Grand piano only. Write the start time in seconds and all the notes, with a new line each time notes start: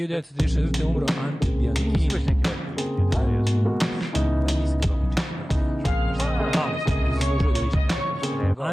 0.39 C#3 A#3 C4 G#4
0.93 C#3 A#3 C4 G#4
1.40 C#3 A#3 C4 G#4
2.76 C#3 A#3 C4 G#4
3.12 B2 G#3 A#3 F#4
3.64 B2 G#3 A#3 F#4
4.13 C#3 E3 B3 D#4
5.49 C#3 E3 B3 D#4
5.84 C#3 A#3 C4 G#4
6.39 C#3 A#3 C4 G#4
6.85 C3 C#3 A#3 G#4
8.22 C#3 A#3 C4 G#4